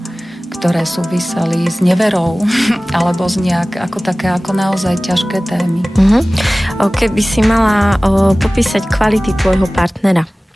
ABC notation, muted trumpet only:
X:1
M:4/4
L:1/16
Q:"Swing 16ths" 1/4=122
K:Em
V:1 name="Muted trumpet"
z4 G z E4 G4 z2 | z6 A2 A z6 z | z4 B z ^d3 B3 z4 | z6 A2 A z6 z |
z4 G z E4 G4 z2 |]